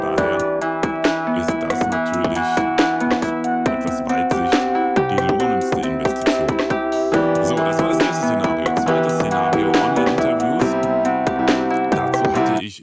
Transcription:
Already playing: grand piano C3 G3 B3 E4 C5 E5, harp C4 E4 G4
0.17 808-style bass E1, harp E3, soft synth lead D5, kick, closed hi-hat
0.40 808-style bass G1, closed hi-hat
0.61 harp E3, soft synth lead E5, closed hi-hat
0.83 808-style bass E1, harp E4, kick, closed hi-hat
1.05 harp E3, snare, closed hi-hat
1.27 harp B3
1.48 808-style bass E1, harp E4, kick, closed hi-hat
1.70 soft synth lead F#5, cross-stick, closed hi-hat
1.81 808-style bass E1, kick
1.92 harp E3, soft synth lead E5, closed hi-hat
2.14 closed hi-hat
2.24 808-style bass E1, kick
2.35 harp E3, soft synth lead F#5, closed hi-hat
2.57 808-style bass E1, harp E4, kick, closed hi-hat
2.79 harp E3, snare, closed hi-hat
3.00 harp B3, closed hi-hat
3.11 cross-stick, snare
3.22 808-style bass E1, harp E4, soft synth lead E5, kick, closed hi-hat
3.44 soft synth lead F#5, closed hi-hat
3.66 808-style bass C2, harp C4, soft synth lead E5, kick, closed hi-hat
3.87 808-style bass C2, closed hi-hat
4.09 harp C4, soft synth lead F#5, closed hi-hat
4.31 808-style bass C2, harp G4, kick, closed hi-hat
4.53 harp C4, snare, closed hi-hat
4.75 harp E4
4.96 808-style bass C3, harp G4, kick, closed hi-hat
5.18 soft synth lead G5, cross-stick, closed hi-hat
5.29 808-style bass C2, kick
5.40 harp C4, soft synth lead F#5, closed hi-hat
5.61 closed hi-hat
5.72 808-style bass C2, kick
5.83 harp C4, soft synth lead E5, closed hi-hat
6.05 808-style bass C2, harp G4, kick, cross-stick, closed hi-hat
6.11 closed hi-hat
6.16 closed hi-hat
6.21 closed hi-hat
6.27 harp C4, snare, closed hi-hat
6.48 808-style bass C2, harp E4, kick, closed hi-hat
6.59 cross-stick, snare
6.70 808-style bass C2, harp G4, kick, closed hi-hat
6.92 open hi-hat
7.12 808-style bass E1, grand piano E3 B3 G4, harp E3, soft synth lead D5, kick, closed hi-hat
7.35 808-style bass G1, closed hi-hat
7.57 harp E3, soft synth lead E5, closed hi-hat
7.79 808-style bass E1, harp E4, kick, closed hi-hat
7.89 grand piano E3 B3 G4
8.01 harp E3, snare, closed hi-hat
8.22 harp B3
8.44 808-style bass E1, harp E4, kick, closed hi-hat
8.66 soft synth lead F#5, cross-stick, closed hi-hat
8.77 808-style bass E1, kick
8.86 grand piano E3 B3 G4, harp E3, soft synth lead E5, closed hi-hat
9.09 closed hi-hat
9.20 808-style bass E1, kick
9.31 harp E3, soft synth lead F#5, closed hi-hat
9.51 808-style bass E1, grand piano E3 B3 G4, harp E4, kick, closed hi-hat
9.63 grand piano E3 B3 G4
9.74 harp E3, snare, closed hi-hat
9.95 grand piano E3 B3 G4 D5, harp B3, closed hi-hat
10.07 cross-stick, snare
10.18 808-style bass E1, harp E4, grand piano E5, soft synth lead E5, kick, closed hi-hat
10.40 grand piano E5, soft synth lead F#5, closed hi-hat
10.59 808-style bass C2, grand piano C3 G3 E4, harp C4, soft synth lead E5, kick, closed hi-hat
10.83 808-style bass C2, closed hi-hat
11.05 harp C4, soft synth lead F#5, closed hi-hat
11.27 808-style bass C2, harp G4, kick, closed hi-hat
11.36 grand piano C3 G3 E4
11.48 harp C4, snare, closed hi-hat
11.70 harp E4
11.92 808-style bass C3, harp G4, kick, closed hi-hat
12.14 soft synth lead G5, cross-stick, closed hi-hat
12.25 808-style bass C2, kick
12.34 grand piano C3 G3 E4, harp C4, soft synth lead F#5, closed hi-hat
12.57 closed hi-hat

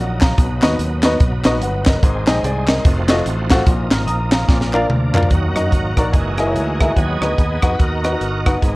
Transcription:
Already playing: fingered electric bass A#1, tonewheel organ F#3 A#3 D#4, grand piano F#5
0.21 grand piano F5 A#5, kick, snare, clap, closed hi-hat
0.37 fingered electric bass B1, grand piano B2, tonewheel organ F#3 B3, kick, closed hi-hat
0.62 fingered electric bass D#2, grand piano B3 D#4 F#4 B4 D#5, snare, clap, closed hi-hat
0.79 fingered electric bass D#2, closed hi-hat
1.03 grand piano B3 D#4 F#4 B4 D#5, snare, clap, closed hi-hat
1.20 fingered electric bass B1, kick, closed hi-hat
1.44 fingered electric bass A#1, grand piano B3 D#4 F#4 B4 D#5, snare, clap, closed hi-hat
1.61 fingered electric bass G1, grand piano B4 F#5, closed hi-hat
1.86 grand piano A#4 D#5, kick, snare, clap, closed hi-hat
2.02 fingered electric bass G#1, grand piano G#2, tonewheel organ G#3 C4 D#4, kick, closed hi-hat
2.27 fingered electric bass A#1, grand piano C4 D#4 G#4 C5 D#5, snare, clap, closed hi-hat
2.43 fingered electric bass C2, grand piano G#4 D5, closed hi-hat
2.67 grand piano A#4 D#5, snare, clap, closed hi-hat
2.84 fingered electric bass F1, tonewheel organ F3 A3 D#4 F#4, kick, closed hi-hat
3.08 grand piano F4 F#4 A4 C5 D#5, snare, clap, closed hi-hat
3.26 fingered electric bass A1, closed hi-hat
3.50 grand piano F4 F#4 A4 C5 F#5, kick, snare, clap, closed hi-hat
3.65 fingered electric bass A#1, grand piano A#2, tonewheel organ A#3, kick, closed hi-hat
3.91 fingered electric bass G#1, grand piano A#5 F6, snare, clap, closed hi-hat
4.07 fingered electric bass A#1, grand piano A#5 D#6, closed hi-hat
4.32 grand piano F5 A#5, snare, clap, closed hi-hat
4.47 fingered electric bass A#1, grand piano A#2, tonewheel organ D4, kick, snare
4.61 snare
4.73 grand piano D4 F4 A#4 D5 F5, clap
4.89 fingered electric bass D2, mid tom
5.14 grand piano D4 F4 A#4 D5 F5, clap, floor tom
5.23 floor tom
5.29 fingered electric bass D#2, grand piano D#3, tonewheel organ F#3 A#3 D#4 F#4, string section A#4 D#5 F#5 A#5, kick, closed hi-hat
5.55 fingered electric bass F#2, grand piano D#4 F#4 A#4 D#5, cross-stick, closed hi-hat
5.72 fingered electric bass G#1, kick, closed hi-hat
5.97 fingered electric bass A#1, grand piano D#4 F#4 A#4 D5, kick, cross-stick, closed hi-hat
6.12 fingered electric bass F#1, tonewheel organ E3 G#3 A#3 D#4, string section F#5 G#5, kick, closed hi-hat
6.38 grand piano E4 G#4 A#4 D#5, cross-stick, closed hi-hat
6.47 grand piano E4 G#4 C#5
6.55 fingered electric bass D2, closed hi-hat
6.80 grand piano E4 G#4 A#4 E5, kick, cross-stick, closed hi-hat
6.96 fingered electric bass D#2, grand piano D#3, tonewheel organ F#3 B3 D#4 G#4, string section B3 F#5, kick, closed hi-hat
7.21 fingered electric bass D2, grand piano D#4 F#4 B4 D#5, cross-stick, closed hi-hat
7.38 fingered electric bass D#2, kick, closed hi-hat
7.62 fingered electric bass F2, grand piano D#4 F#4 B4 F#5, kick, cross-stick, closed hi-hat
7.74 tonewheel organ B4
7.79 fingered electric bass D#2, tonewheel organ D#4 F#4 A#4, kick, closed hi-hat
8.04 grand piano D#4 F#4 B4 D#5, cross-stick, closed hi-hat
8.12 grand piano D#4 F#4 B4 D#5
8.21 fingered electric bass G1, closed hi-hat
8.46 grand piano D#4 F#4 B4 F#5, kick, cross-stick, closed hi-hat
8.62 fingered electric bass G#1, grand piano G#2, tonewheel organ G#3 B3 D#4, string section G#5, kick, closed hi-hat

